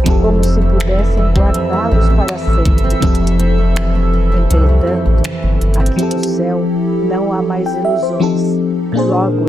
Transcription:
Already playing: nylon-string guitar E3 A3 C4
0.04 analog synth bass F1, nylon-string guitar F2, fm electric piano F3 C4 E4, analog synth pad A4 E5 E6, kick, closed hi-hat
0.09 fm electric piano G4 A4
0.24 nylon-string guitar A3
0.43 nylon-string guitar C4, closed hi-hat
0.61 nylon-string guitar A3
0.80 nylon-string guitar E3, finger snap, closed hi-hat
0.99 nylon-string guitar A3
1.17 nylon-string guitar E3
1.36 nylon-string guitar C4, kick
1.54 nylon-string guitar F2, closed hi-hat
1.73 nylon-string guitar A3
1.91 analog synth bass A1, nylon-string guitar C4
2.10 nylon-string guitar A3
2.28 nylon-string guitar E3, finger snap, closed hi-hat
2.47 analog synth bass A1, nylon-string guitar A3
2.65 analog synth bass G1, nylon-string guitar E3, kick, closed hi-hat
2.78 closed hi-hat
2.84 nylon-string guitar C4
2.90 closed hi-hat
3.00 analog synth bass F1, nylon-string guitar F2, fm electric piano F3 C4 E4, kick, closed hi-hat
3.05 fm electric piano G4 A4
3.15 closed hi-hat
3.21 nylon-string guitar A3
3.27 closed hi-hat
3.39 nylon-string guitar C4, closed hi-hat
3.58 nylon-string guitar A3
3.76 nylon-string guitar E3, finger snap, closed hi-hat
3.95 nylon-string guitar A3
4.13 nylon-string guitar E3
4.32 nylon-string guitar C4
4.50 analog synth bass C2, nylon-string guitar F2, closed hi-hat
4.69 nylon-string guitar A3
4.87 nylon-string guitar C4
5.06 analog synth bass A1, nylon-string guitar A3
5.24 nylon-string guitar E3, finger snap, closed hi-hat
5.43 analog synth bass G1, nylon-string guitar A3
5.61 analog synth bass G1, nylon-string guitar E3, closed hi-hat
5.74 closed hi-hat
5.80 nylon-string guitar C4
5.86 closed hi-hat
5.96 fm electric piano F3 C4 E4, analog synth pad F3 E4 G4 A4, closed hi-hat
6.01 fm electric piano G4 A4
6.11 closed hi-hat
6.23 closed hi-hat
7.66 fm electric piano G5
7.85 fm electric piano E5
8.03 fm electric piano C5
8.20 fm electric piano F3 C4 D#4 G4 A4, analog synth pad D#4
8.92 fm electric piano A#2 A#3 D4, analog synth pad G#3 D4 A#4
8.97 fm electric piano G#4 C5

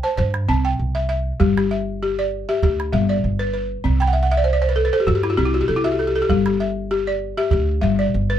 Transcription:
Already playing: balafon G5
0.03 balafon C5 A5
0.17 upright bass G2, balafon C5, calabash thump
0.34 calabash click
0.49 upright bass C2, balafon C4 A5
0.65 balafon G5
0.79 upright bass C2
0.95 balafon E5, calabash click
1.09 balafon E5, calabash click
1.40 upright bass G1, balafon G3 G4, calabash thump
1.57 balafon G4, calabash click
1.71 balafon E5
2.03 balafon G4
2.19 balafon D5
2.49 balafon G4 E5
2.63 upright bass D2, balafon G4, calabash thump
2.80 calabash click
2.93 upright bass G1, balafon G3 E5
3.09 balafon D5
3.24 upright bass G1
3.39 balafon B4
3.54 balafon B4
3.84 upright bass C2, balafon C4, calabash thump
4.00 balafon G5, calabash click
4.07 balafon F#5
4.13 balafon E5
4.23 balafon F#5
4.32 balafon E5
4.37 balafon D5
4.44 balafon C5
4.53 balafon D5
4.62 balafon C5
4.69 balafon B4
4.76 balafon A4
4.85 balafon B4
4.93 balafon A4 C5
5.00 balafon G4
5.07 upright bass G2, balafon F#4, calabash thump
5.15 balafon G4
5.23 balafon E4, calabash click
5.30 balafon F#4
5.37 upright bass C2, balafon C4 G4
5.45 balafon E4
5.54 balafon F#4
5.61 balafon G4
5.68 upright bass C2, balafon A4
5.76 balafon E4
5.84 balafon F#4 E5
5.92 balafon G4
5.99 balafon A4
6.07 balafon G4
6.16 balafon A4
6.22 balafon G4
6.29 upright bass G1, balafon G3 G4, calabash thump
6.46 balafon G4, calabash click
6.60 balafon E5
6.91 balafon G4
7.07 balafon D5
7.37 balafon G4 E5
7.51 upright bass D2, balafon G4, calabash thump
7.81 upright bass G1, balafon G3 E5
7.99 balafon D5
8.14 upright bass G1
8.30 balafon B4

